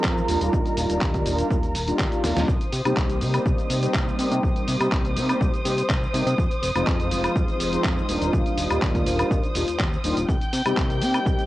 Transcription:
Already playing: F3 G#3 C4 D#4 F4 A#4 A#5
0.04 F2, kick, clap, shaker
0.17 shaker
0.28 D#1 G3 A#3 D4 D#4 F4, open hi-hat, shaker
0.41 D#1, closed hi-hat, shaker
0.53 D#2, kick, shaker
0.66 closed hi-hat, shaker
0.77 D#1, open hi-hat, shaker
0.90 D#1 G3 A#3 D4 D#4 F4, closed hi-hat, shaker
1.01 D#2, kick, clap, shaker
1.14 kick, closed hi-hat, shaker
1.26 D#1 G3 A#3 D4 D#4 F4, open hi-hat, shaker
1.39 G3 A#3 D4 D#4 F4, closed hi-hat, shaker
1.50 D#2 G3 A#3 D4 D#4 F4, kick, shaker
1.63 closed hi-hat, shaker
1.75 D#1, open hi-hat, shaker
1.87 G3 A#3 D4 D#4 F4, closed hi-hat, shaker
1.99 D#2, kick, clap, shaker
2.12 G3 A#3 D4 D#4 F4, closed hi-hat, shaker
2.24 D#1, snare, open hi-hat, shaker
2.36 D#1 G3 A#3 D4 D#4 F4, snare, closed hi-hat, shaker
2.48 C2 C5 D#6, kick, shaker
2.61 closed hi-hat, shaker
2.72 C3, open hi-hat, shaker
2.85 C3 G3 A#3 C4 D#4 G4, closed hi-hat, high woodblock, shaker
2.97 C2, kick, clap, shaker
3.10 closed hi-hat, shaker
3.21 C3 G3 A#3 C4 D#4 G4, open hi-hat, shaker
3.33 G3 A#3 C4 D#4 G4, closed hi-hat, high woodblock, shaker
3.45 C2 G3 A#3 C4 D#4 G4, kick, shaker
3.58 closed hi-hat, shaker
3.70 C3, open hi-hat, shaker
3.82 G3 A#3 C4 D#4 G4, closed hi-hat, shaker
3.94 C2, kick, clap, shaker
4.08 shaker
4.18 C3 G3 A#3 C4 D#4 G4, open hi-hat, shaker
4.32 C3, closed hi-hat, shaker
4.43 C2, kick, shaker
4.56 closed hi-hat, shaker
4.68 C3, open hi-hat, shaker
4.80 C3 G3 A#3 C4 D#4 G4, closed hi-hat, high woodblock, shaker
4.92 C2, kick, clap, shaker
5.05 closed hi-hat, shaker
5.16 C3 G3 A#3 C4 D#4 G4, open hi-hat, shaker
5.29 G3 A#3 C4 D#4 G4, closed hi-hat, high woodblock, shaker
5.40 C2 G3 A#3 C4 D#4 G4, kick, shaker
5.54 closed hi-hat, shaker
5.65 C3 G3 A#3 C4 D#4 G4, open hi-hat, shaker
5.78 closed hi-hat, shaker
5.90 C2, kick, clap, shaker
6.03 shaker
6.13 C3 G3 A#3 C4 D#4 G4, open hi-hat, shaker
6.26 C3, closed hi-hat, shaker
6.38 F2, kick, shaker
6.51 closed hi-hat, shaker
6.63 F1, open hi-hat, shaker
6.75 F1 F3 G#3 C4 D#4 F4, closed hi-hat, high woodblock, shaker
6.87 F2, kick, clap, shaker
7.00 closed hi-hat, shaker
7.11 F1 F3 G#3 C4 D#4 F4, open hi-hat, shaker
7.24 F3 G#3 C4 D#4 F4, closed hi-hat, high woodblock, shaker
7.35 F2 F3 G#3 C4 D#4 F4, kick, shaker
7.48 closed hi-hat, shaker
7.60 F1, open hi-hat, shaker
7.72 F3 G#3 C4 D#4 F4, closed hi-hat, shaker
7.85 F2, kick, clap, shaker
7.98 shaker
8.08 D#1 G3 A#3 D4 D#4 F4, open hi-hat, shaker
8.22 D#1, closed hi-hat, shaker
8.33 D#2, kick, shaker
8.46 closed hi-hat, shaker
8.58 D#1, open hi-hat, shaker
8.70 D#1 G3 A#3 D4 D#4 F4, closed hi-hat, high woodblock, shaker
8.82 D#2, kick, clap, shaker
8.95 kick, closed hi-hat, shaker
9.06 D#1 G3 A#3 D4 D#4 F4, open hi-hat, shaker
9.19 G3 A#3 D4 D#4 F4, closed hi-hat, high woodblock, shaker
9.31 D#2 G3 A#3 D4 D#4 F4, kick, shaker
9.44 closed hi-hat, shaker
9.55 D#1 G3 A#3 D4 D#4 F4, open hi-hat, shaker
9.68 D#2, closed hi-hat, shaker
9.80 D#2, kick, clap, shaker
9.93 shaker
10.04 D#1 G3 A#3 D4 D#4 F4, open hi-hat, shaker
10.17 D#1, closed hi-hat, shaker
10.29 C2 G5 G6, kick, shaker
10.41 closed hi-hat, shaker
10.53 C3, open hi-hat, shaker
10.65 C3 G3 A#3 C4 D#4 G4, closed hi-hat, high woodblock, shaker
10.77 C2, kick, clap, shaker
10.90 closed hi-hat, shaker
11.01 C3 G3 A#3 C4 D#4 G4, open hi-hat, shaker
11.14 G3 A#3 C4 D#4 G4, closed hi-hat, high woodblock, shaker
11.26 C2 G3 A#3 C4 D#4 G4, kick, shaker
11.39 closed hi-hat, shaker

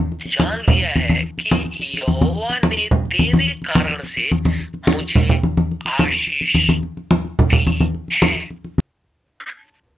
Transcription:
0.12 high conga
0.26 high conga
0.40 high conga
0.54 high conga
0.68 high conga, low conga
0.82 high conga
0.96 high conga
1.10 high conga
1.24 high conga
1.38 high conga
1.51 high conga
1.66 high conga
1.80 high conga
1.94 high conga
2.08 high conga
2.21 high conga
2.35 high conga
2.50 high conga
2.63 high conga
2.77 high conga
2.91 high conga, low conga
3.05 high conga
3.19 high conga
3.33 high conga
3.47 high conga
3.62 high conga
3.75 high conga
3.89 high conga
4.03 high conga
4.17 high conga
4.32 high conga
4.45 high conga
4.60 high conga
4.74 high conga
4.87 high conga
5.01 high conga
5.15 high conga, low conga
5.29 high conga, low conga
5.43 high conga
5.57 high conga
5.71 high conga
5.85 high conga
5.99 high conga
6.13 high conga
6.27 high conga
6.41 high conga
6.55 high conga
6.69 high conga
6.83 high conga
6.97 high conga
7.11 high conga
7.25 high conga
7.39 high conga, low conga
7.53 high conga, low conga
7.67 high conga
7.80 high conga
7.95 high conga
8.08 high conga
8.22 high conga
8.36 high conga
8.50 high conga
8.64 high conga

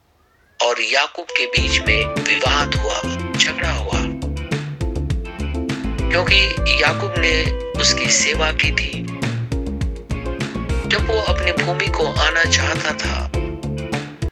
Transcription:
1.29 B4
1.57 D2 F3 C4 E4 F4 A4 C5, kick, closed hi-hat, muted conga
1.72 muted clean electric guitar stroke
1.81 E5
1.86 D2 D5, muted clean electric guitar stroke, kick, closed hi-hat, muted conga
2.01 F3 C4 E4 B4, closed hi-hat
2.16 D3 A4, muted clean electric guitar stroke, snare, closed hi-hat, high conga
2.31 muted clean electric guitar stroke
2.45 C4 E4 F4 C5, kick, closed hi-hat
2.60 D2 C5, muted clean electric guitar stroke, closed hi-hat
2.75 muted clean electric guitar stroke, kick, closed hi-hat, muted conga
2.90 muted clean electric guitar stroke, closed hi-hat
3.04 F2 F3 C4 E4 B4, closed hi-hat, muted conga, low conga
3.19 F3 C4 E4 F4 A4 C5, closed hi-hat
3.33 muted clean electric guitar stroke, snare, closed hi-hat, high conga
3.48 F3 C4 E4 B4, closed hi-hat, high conga
3.63 C#2 F3 C4 E4 A4, closed hi-hat
3.77 muted clean electric guitar stroke, closed hi-hat
3.92 D2 F3 C4 E4 F4 A4 B4, kick, closed hi-hat, muted conga
4.07 muted clean electric guitar stroke
4.21 D2, muted clean electric guitar stroke, closed hi-hat, muted conga
4.36 F3 C4 E4 B4, closed hi-hat
4.51 D3, muted clean electric guitar stroke, snare, closed hi-hat, high conga
4.65 muted clean electric guitar stroke
4.80 C4 E4 F4 A4, kick, closed hi-hat
4.95 D2, muted clean electric guitar stroke, closed hi-hat
5.10 muted clean electric guitar stroke, kick, closed hi-hat, muted conga, low conga
5.25 F3 C4 E4 A4, closed hi-hat
5.39 D2 F3 C4 E4 B4, closed hi-hat, muted conga
5.54 C4 E4 F4 A4, muted clean electric guitar stroke, closed hi-hat
5.68 muted clean electric guitar stroke, snare, closed hi-hat, high conga
5.84 A1 F3 C4 E4 B4, closed hi-hat, high conga
5.98 A1 G3 C4 E4 G4 B4, kick, closed hi-hat
6.13 G#1, muted clean electric guitar stroke, closed hi-hat
6.27 A1 G3 C4 E4 B4 C5, kick, closed hi-hat, muted conga
6.42 muted clean electric guitar stroke
6.57 A1 D5, muted clean electric guitar stroke, kick, closed hi-hat
6.72 G3 C4 E4 C5, closed hi-hat
6.87 A2, muted clean electric guitar stroke, snare, closed hi-hat, high conga
7.02 muted clean electric guitar stroke
7.16 C4 E4 G4 A#4 C5, kick, closed hi-hat
7.23 B4
7.31 A1, muted clean electric guitar stroke, closed hi-hat
7.46 B4, muted clean electric guitar stroke, kick, closed hi-hat, muted conga
7.60 muted clean electric guitar stroke, closed hi-hat
7.74 C2 G3 C4 E4 C5 D5, closed hi-hat, muted conga, low conga
7.90 G3 C4 E4 G4 B4, closed hi-hat
8.04 C5, snare, closed hi-hat, high conga
8.19 G3 C4 E4 C5, closed hi-hat, high conga
8.34 A#1 G#3 C#4 F4 G#4 C5, closed hi-hat
8.49 muted clean electric guitar stroke, closed hi-hat
8.63 A#1 G#3 C#4 F4 C5, kick, closed hi-hat, muted conga
8.78 muted clean electric guitar stroke, closed hi-hat
8.93 A#1, muted clean electric guitar stroke, closed hi-hat
9.07 G#3 C#4 F4 C#5, closed hi-hat
9.22 A#2, snare, closed hi-hat, high conga
9.36 muted clean electric guitar stroke
9.51 C#4 F4 G#4 A#4, kick, closed hi-hat
9.66 C#2, muted clean electric guitar stroke, closed hi-hat
9.81 muted clean electric guitar stroke, kick, closed hi-hat, muted conga, low conga
9.96 muted clean electric guitar stroke, closed hi-hat
10.10 A#1 G#3 C#4 F4 C#5, kick, closed hi-hat, muted conga
10.25 G#3 C#4 F4 G#4 C5, closed hi-hat
10.39 muted clean electric guitar stroke, snare, closed hi-hat, high conga
10.54 A#1 G#3 C#4 F4 C#5, closed hi-hat, high conga
10.69 C2 G#3 C#4 F4 A#4 C5, kick, open hi-hat
10.83 C#2, muted clean electric guitar stroke, closed hi-hat
10.98 D2 F3 C4 E4 F4 A4 C5, kick, closed hi-hat, muted conga
11.13 muted clean electric guitar stroke
11.27 D2 D5, muted clean electric guitar stroke, kick, closed hi-hat
11.42 F3 C4 E4 B4, closed hi-hat
11.57 D3 A4, muted clean electric guitar stroke, snare, closed hi-hat, high conga
11.71 muted clean electric guitar stroke
11.87 E4 F4 A4 C5, kick, closed hi-hat
12.01 D2 C5, muted clean electric guitar stroke, closed hi-hat
12.15 muted clean electric guitar stroke, kick, closed hi-hat, muted conga
12.30 muted clean electric guitar stroke, closed hi-hat
12.44 F2 F3 C4 E4 B4, closed hi-hat, muted conga, low conga
12.60 F3 C4 E4 F4 A4 C5, closed hi-hat
12.74 muted clean electric guitar stroke, snare, closed hi-hat, high conga
12.89 F3 C4 E4 B4, closed hi-hat, high conga
13.04 C#2 F3 C4 E4 A4, closed hi-hat
13.18 muted clean electric guitar stroke, closed hi-hat
13.33 D2 F3 C4 E4 F4 A4 C5, kick, closed hi-hat, muted conga
13.48 muted clean electric guitar stroke
13.63 D2, muted clean electric guitar stroke, closed hi-hat, muted conga
13.77 F3 C4 E4 B4, closed hi-hat
13.92 D3, muted clean electric guitar stroke, snare, closed hi-hat, high conga
14.06 muted clean electric guitar stroke
14.22 E4 F4 A4 B4, kick, closed hi-hat

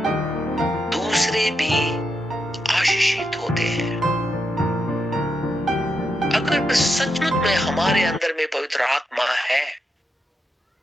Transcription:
0.05 D#1 D#2 G4 D#5 G5
0.20 G3
0.34 A#3
0.47 C4
0.58 F2 A#4 F5 A#5
0.74 F3
0.88 A#3
1.02 D4
1.13 F2 A4 F5 A5
1.30 F3
1.44 C4
1.59 D#4
1.69 A#1 A#2 F3 A#3 D4 A4 F5 A5
2.30 A#4 F5 A#5
2.88 G4 G5
3.18 F4 F5
3.49 A#1 A#2
3.77 F3 A#3 D4
4.02 A#1 A#2 C5 C6
4.32 F3 A#3 D4
4.57 A#1 A#2 A#4 A#5
4.87 F3 A#3 D4
5.12 D1 D2 A#4 A#5
5.43 F3 A#3 D4
5.67 D1 D2 G4 G5
5.98 F3 A#3 D4
6.22 D1 D2 G4 G5
6.49 F3 A#3 D4 F4 F5
6.79 F1 F2
7.05 F3 A3 C4
7.31 F1 F2 C5 C6
7.61 F3 A3 C4
7.86 F1 F2 A4 A5
8.15 F3 A3 C4

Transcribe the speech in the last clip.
दूसरे भी आशीषित होते हैं। अगर सचमुच में हमारे अंदर में पवित्र आत्मा है